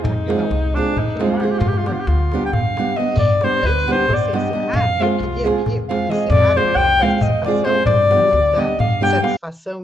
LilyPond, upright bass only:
\new Staff \with { instrumentName = "Upright bass" } { \clef bass \time 7/8 \tempo 4 = 134 f,4 c,4 f,4. | g,4 d,4 g,4. | g,4 d,4 g,4. | f,4 c,4 f,4. |
f,4 c,4 f,4. | g,4 d,4 g,4. | }